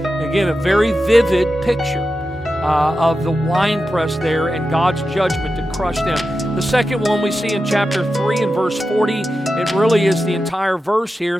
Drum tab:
HH |--------|--------|--------|x-xxxxx-|
CP |--------|--------|--------|----x---|

HH |x-xxxxx-|x-xxxxx-|
CP |----x---|----x---|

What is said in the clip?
Again, a very vivid picture uh, of the winepress there and God's judgment to crush them. The second one we see in chapter 3 and verse 40, it really is the entire verse here.